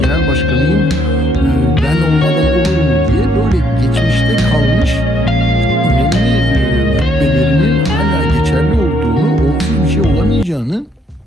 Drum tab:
SD |----o-------o---|----o-------o---|----o-------o---|
FT |o-----o----o--o-|o-----o----o--o-|o-----o----o--o-|
BD |--------o-------|o-----o---------|--------o-------|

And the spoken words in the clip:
genel başkanıyım, e, ben olmadan olur mu diye böyle geçmişte kalmış önemli e, rütbelerinin hala geçerli olduğunu, onsuz bir şey olamayacağını